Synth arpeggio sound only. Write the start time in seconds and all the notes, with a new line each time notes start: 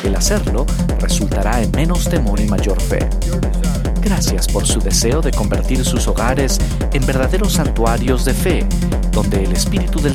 0.05 F3
0.15 F3
0.26 G3
0.37 F3
0.47 F3
0.58 G3
0.68 F3
0.79 F3
0.89 G3
1.00 F3
1.11 F3
1.21 G3
1.32 F3
1.43 F3
1.53 G3
1.64 F3
1.74 F3
1.85 G3
1.95 F3
2.06 F3
2.16 G3
2.27 F3
2.37 F3
2.48 G3
2.58 F3
2.69 F3
2.80 G3
2.90 F3
3.01 F3
3.12 G3
3.22 F3
3.33 F3
3.43 G3
3.54 F3
3.64 F3
3.75 G3
3.85 F3
3.96 F3
4.06 G3
4.17 F3
4.27 F3
4.38 G3
4.49 F3
4.59 F3
4.70 G3
4.81 F3
4.91 F3
5.02 G3
5.12 F3
5.23 F3
5.33 G3
5.44 F3
5.54 F3
5.65 G3
5.75 F3
5.86 F3
5.96 G3
6.07 F3
6.18 G3
6.29 F3
6.39 F3
6.50 G3
6.60 D#3
6.71 F3
6.81 F3
6.92 F3
7.02 G3
7.13 F3
7.23 F3
7.34 G3
7.44 F3
7.55 F3
7.65 G3
7.76 F3
7.87 F3
7.98 G3
8.08 F3
8.19 F3
8.29 G3
8.40 F3
8.50 F3
8.61 G3
8.71 F3
8.82 F3
8.92 G3
9.03 F3
9.13 F3
9.24 G3
9.34 F3
9.45 F3
9.55 G3
9.66 F3
9.77 F3
9.88 G3
9.98 F3
10.09 F3